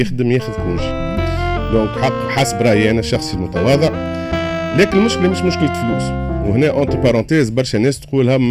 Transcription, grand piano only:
0.59 E3 E4
0.79 C4 C5
1.17 F3 F4
1.55 A3 A4
1.95 A#3 A#4
2.35 F4 F5
2.75 A#3 A#4
3.14 D#3 D#4
3.54 C4 C5
3.73 E3 E4
3.92 C4 C5
4.32 E3 E4
4.71 A3 A4
5.10 C4 C5
5.50 F4 E5
5.89 C4 C5
6.29 E3 E4
6.68 C4 C5
6.88 F3 C4 E4 F4 G4 A4

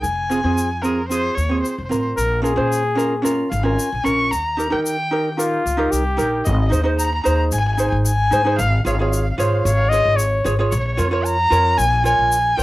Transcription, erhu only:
0.02 G#5
0.82 A#4
1.09 C5
1.35 C#5
1.62 C5
1.71 C5
1.79 C5
1.84 C5
1.92 C5
2.00 C5
3.50 F5
3.64 G#5
4.05 C#6
4.31 A#5
4.72 G5
4.84 G5
6.44 D#5
6.52 D#5
6.61 D#5
6.67 D#5
6.74 D#5
6.83 D#5
6.98 A#5
7.06 A#5
7.14 A#5
7.23 A#5
7.29 A#5
7.37 A#5
7.53 G#5
7.60 G#5
7.67 G#5
7.74 G#5
7.82 G#5
7.90 G#5
8.06 G#5
8.59 F5
8.86 F5
8.94 F5
9.01 F5
9.10 F5
9.16 F5
9.23 F5
9.32 F5
9.39 F5
9.46 F5
9.54 F5
9.60 F5
9.67 F5
9.74 F5
10.71 C#5
10.79 C#5
10.87 C#5
10.94 C#5
11.03 C#5
11.11 C#5
11.25 A#5
11.78 G#5
12.05 G#5
12.59 G5

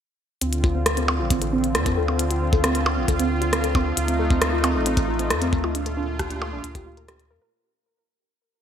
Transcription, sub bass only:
0.42 D2
1.20 A1
1.75 F2
1.97 D2
2.97 A1
3.08 D2
3.97 D2
4.75 A1
5.31 F2
5.53 D2
6.53 A1
6.64 D2
7.31 F2

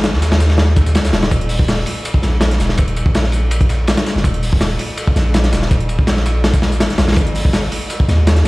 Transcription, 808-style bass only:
Already playing: G#1
0.13 D#2
0.95 C#2
1.13 D#1
1.31 D#1
2.23 A#1
2.60 D#1
3.06 A#1
4.16 F#1
4.24 D#1
5.16 A#1
5.52 D#1
5.99 A#1
6.80 G#1
6.99 A#1
7.17 G#1
8.08 D#2

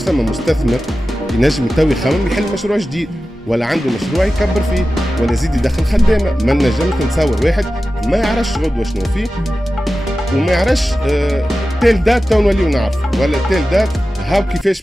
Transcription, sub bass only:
4.15 C2
4.36 C2
4.97 C2
5.28 C2
5.78 C2
5.99 C2
6.81 C2
7.01 C2
7.42 G1
7.62 G1
8.23 G1
8.55 G1
9.05 G1
9.25 G1
10.07 G1
10.18 G1
10.27 G2
10.48 C2
10.68 C2
10.89 C2
11.50 C2
11.82 C2
12.32 C2
12.52 C2
13.34 C2
13.54 C2
13.95 G1
14.15 G1

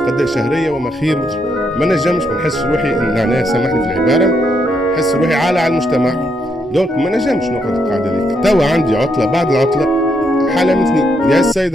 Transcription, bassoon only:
Already playing: C#2
1.07 G#2
1.80 D#2
2.52 C#2
3.23 F#2
3.95 G#2
4.67 F#2
5.40 B2
6.90 B2
7.63 C#3
8.34 B2
9.78 C#3
10.49 D#3
11.19 C#3

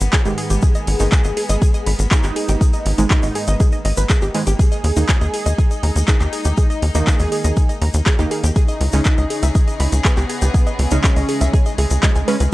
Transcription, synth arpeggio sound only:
0.13 G#4
0.25 G4
0.38 G#4
0.50 G4
0.63 G#4
0.75 D#5
1.00 D#4
1.25 D#5
1.37 G#4
1.49 D#5
1.62 G#4
1.74 D#5
1.87 B5
2.11 G#4
2.24 G4
2.36 G#4
2.49 G4
2.61 G#4
2.73 D#5
2.98 D#4
3.23 D#5
3.35 G#4
3.48 D#5
3.60 G#4
3.73 D#5
3.85 D#5
3.97 B4
4.10 G#4
4.22 G4
4.34 G#5
4.47 G4
4.59 G#4
4.72 D#5
4.97 D#4
5.21 D#5
5.34 G#4
5.46 D#5
5.58 G#4
5.71 D#5
5.83 A#5
6.08 G#4
6.20 G4
6.33 G#4
6.45 G4
6.58 G#4
6.70 D#5
6.95 D#4
7.20 D#5
7.32 G#4
7.44 D#5
7.57 G#4
7.69 D#5
7.82 A#5
8.06 G#4
8.19 G4
8.31 G#4
8.44 G4
8.56 G#4
8.68 D#5
8.93 D#4
9.18 D#5
9.30 G#4
9.43 E5
9.55 G#4
9.68 D#5
9.80 B5
10.05 G#4
10.17 G4
10.29 G#4
10.42 G4
10.54 G#4
10.67 D#5
10.92 D#4
11.16 D#5
11.29 G#4
11.41 E5
11.53 G#4
11.66 D#5
11.78 G#4
12.03 D#5
12.16 G#5
12.28 B4
12.40 B4

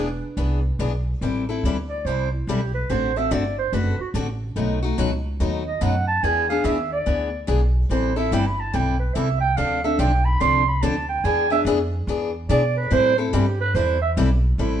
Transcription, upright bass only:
Already playing: E1
0.37 C2
0.79 B1
1.21 A1
1.63 D2
2.05 C2
2.47 B1
2.90 A1
3.31 G1
3.72 F#1
3.99 muted upright bass stroke
4.14 A1
4.56 B1
4.98 C#2
5.40 D#2
5.82 F#2
6.23 E2
6.64 D#2
7.07 D2
7.48 B1
7.89 A1
8.32 G1
8.74 B1
9.16 C2
9.58 D2
9.99 B1
10.41 C2
10.82 D2
11.24 E2
11.65 F2
12.07 E2
12.49 B2
12.91 A2
13.33 G2
13.74 E2
14.17 B1
14.58 A1

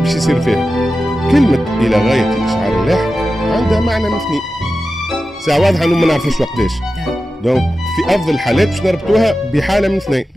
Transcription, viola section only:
Already playing: B3 G4
0.20 B3 G4
0.44 B3 G4
0.68 B3 G4
0.93 B3 G4
1.18 B3 G4
1.43 B3 G4
1.66 A3 E4
1.91 A3 E4
2.15 A3 E4
2.40 A3 E4
2.64 A3 E4
2.89 A3 E4
3.14 A3 E4
3.39 A3 E4
4.13 C#4 E4
5.11 C#4 E4
6.09 C#4 E4
7.07 B3 D4
8.04 B3 E4
8.54 F#3 D4
9.04 F#3 E4
10.07 F#3

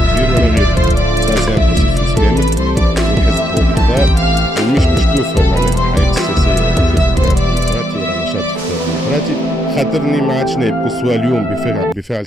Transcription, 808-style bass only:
Already playing: D1
0.37 D2
0.57 D1
0.77 D1
1.57 A1
1.77 F1
2.17 A1
2.57 C2
2.77 A1
3.17 A1
3.57 A1
3.77 A1
3.97 A1
4.77 E2
4.97 A1
5.37 E1
5.97 E1
6.37 E1
6.77 E2
6.97 E1
7.17 E1
7.27 E1

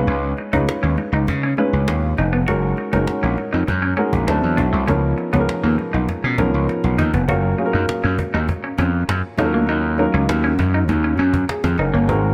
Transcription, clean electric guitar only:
0.08 C#4
0.38 muted clean electric guitar stroke
0.53 D#4
0.83 C#4
0.98 muted clean electric guitar stroke
1.14 D#4
1.29 muted clean electric guitar stroke
1.43 C#4
1.58 C#4
1.88 muted clean electric guitar stroke
2.18 D#4
2.33 B3
2.48 F#4
2.78 muted clean electric guitar stroke
2.93 D#4
3.23 C#4
3.38 muted clean electric guitar stroke
3.53 D#4
3.68 muted clean electric guitar stroke
3.82 C#4
3.97 C#4
4.27 muted clean electric guitar stroke
4.57 D4
4.73 A3
4.88 C#4
5.18 muted clean electric guitar stroke
5.33 B3
5.64 A#3
5.78 muted clean electric guitar stroke
5.93 D#4
6.09 muted clean electric guitar stroke
6.24 C#4
6.39 C#4
6.69 muted clean electric guitar stroke
6.98 D#4
7.14 B3
7.29 F#4
7.58 muted clean electric guitar stroke
7.73 D#4
8.04 C#4
8.19 muted clean electric guitar stroke
8.34 D#4
8.49 muted clean electric guitar stroke
8.64 C#4
8.79 C#4
9.09 muted clean electric guitar stroke
9.39 D#4
9.54 A#3
9.69 D#4
9.99 muted clean electric guitar stroke
10.14 C#4
10.44 C#4
10.60 muted clean electric guitar stroke
10.74 D#4
10.89 muted clean electric guitar stroke
11.04 C#4
11.19 C#4
11.49 muted clean electric guitar stroke
11.79 D#4
11.94 A#3
12.09 G#3

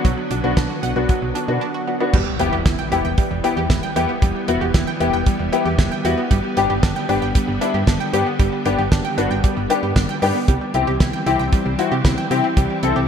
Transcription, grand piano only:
0.31 D4 F#4
0.44 B3 D4 F#4
0.83 D4 F#4
0.96 B3 D4 F#4
1.35 D4 F#4
1.48 B3 D4 F#4
1.88 D4 F#4
2.00 B3 D4 F#4
2.40 B3 E4 G4
2.92 B3 E4 G4
3.44 B3 E4 G4
3.96 B3 E4 G4
4.48 B3 E4 F#4
5.00 B3 E4 G4
5.53 B3 E4 G4
6.05 B3 E4 F#4
6.57 B3 D4 G4
7.09 B3 D4 G4
7.61 B3 D4 E4
8.13 B3 D4 G4
8.66 B3 D4 G4
9.18 B3 D4 F#4
9.70 B3 D4 G4
10.22 B3 D4 G4
10.74 C4 E4 G4
11.26 C4 E4 G4
11.79 C4 E4 F#4
12.31 C4 E4 G4
12.83 C4 E4 A4

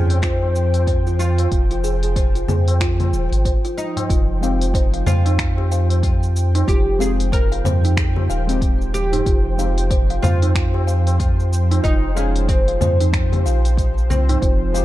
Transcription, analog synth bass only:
Already playing: F2
1.51 F1
2.48 F2
3.12 D#1
3.32 G#1
4.10 F1
5.06 F2
6.68 F1
7.64 F2
8.29 D#1
9.26 F1
10.23 F2
11.84 F1
12.81 F2
13.45 A#1
14.10 C2
14.42 F1

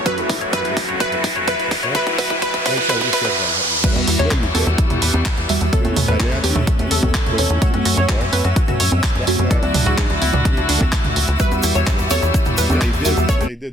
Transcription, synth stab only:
0.06 F#3 F#4 E5
0.53 F#3 F#4 E5
1.00 F#3 F#4 E5
1.48 F#3 F#4 E5
1.95 F#3 F#4 E5
2.18 F#3 F#4 E5
2.42 F#3 F#4 E5
2.66 F#3 F#4 E5
2.89 F#3 F#4 E5
3.13 F#3 F#4 E5
3.84 G3 F#4 E5
5.49 G3 F#4 E5
5.73 B3 A4 C#5
7.03 B3 A4 C#5
7.38 B3 A4 C#5
7.62 A3 F#4 C#5
9.27 A3 F#4 C#5
9.51 F#3 E4 D5
11.40 G3 F#4 E5
13.05 G3 F#4 E5
13.29 B3 A4 C#5

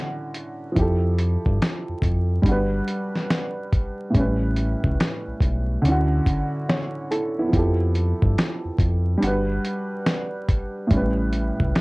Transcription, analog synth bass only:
0.77 F2
1.46 G2
1.89 F2
2.02 F2
2.44 G1
4.15 A1
4.84 C#2
5.27 B1
5.41 B1
5.84 D2
7.53 F2
8.23 G2
8.65 F2
8.79 F2
9.23 G1
10.91 A1
11.60 C#2

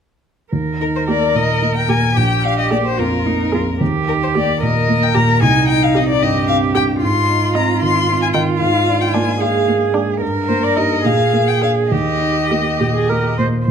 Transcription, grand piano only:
0.53 D#2
0.80 D#4
1.08 A#3
1.35 A#2
1.62 A#3
1.89 A#2
2.17 A#1
2.45 D4
2.71 A#3
2.99 F2
3.26 A#3
3.54 F2
3.81 D#2
4.08 D#4
4.36 A#3
4.62 A#2
4.89 A#3
5.16 A#2
5.42 C2
5.69 D#4
5.96 C4
6.22 G2
6.48 C4
6.75 G2
7.02 G#2
7.29 D#4
7.55 C4
7.82 D#3
8.08 C4
8.34 D#3
8.61 G#2
8.88 D4
9.15 A#3
9.42 G#3
9.68 A#3
9.95 G#3
10.21 G2
10.49 A#3
10.77 D#4 G4
11.05 A#2
11.33 A#3
11.63 D4 G#4
11.92 D#2
12.21 D#4
12.51 A#3
12.80 A#2
13.10 A#3
13.39 A#2

